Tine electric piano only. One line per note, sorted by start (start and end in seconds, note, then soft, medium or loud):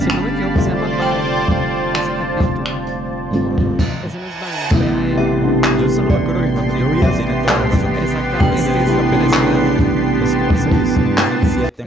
0.00 0.36 D3 medium
0.00 0.36 G3 medium
0.00 0.37 A3 medium
0.00 0.37 B3 medium
0.00 0.58 C#4 medium
0.00 0.41 D4 loud
0.54 2.04 D3 loud
0.54 2.04 G3 medium
0.54 2.05 A3 medium
0.54 2.05 C4 medium
0.54 2.05 F4 loud
3.31 3.78 D3 medium
3.31 3.79 G3 medium
3.31 3.79 A3 medium
3.31 3.80 C4 medium
3.35 3.80 F4 medium
4.70 5.07 C3 medium
4.70 5.08 G3 medium
4.70 5.08 A3 medium
4.70 5.09 B3 medium
4.74 5.09 E4 loud
5.16 5.36 C3 medium
5.16 5.37 G3 medium
5.16 5.37 A3 medium
5.16 5.38 B3 medium
5.20 5.38 G4 loud
5.41 5.48 B2 medium
5.41 6.84 G3 medium
5.41 6.85 A3 medium
5.41 6.85 B3 medium
5.45 6.87 C3 medium
5.45 6.86 D4 medium
8.39 8.76 C3 medium
8.39 8.77 G3 medium
8.39 8.77 A3 medium
8.39 8.78 B3 medium
8.39 8.78 D4 loud
8.85 9.05 C3 medium
8.85 9.06 G3 medium
8.85 9.06 A3 medium
8.85 9.07 B3 medium
8.85 9.07 E4 loud
9.10 9.17 B2 medium
9.10 10.54 G3 medium
9.10 10.54 A3 medium
9.10 10.55 B3 medium
9.10 10.55 D4 loud
9.17 10.56 C3 medium
10.72 11.15 A5 medium
11.18 11.61 G5 medium
11.64 11.69 E5 medium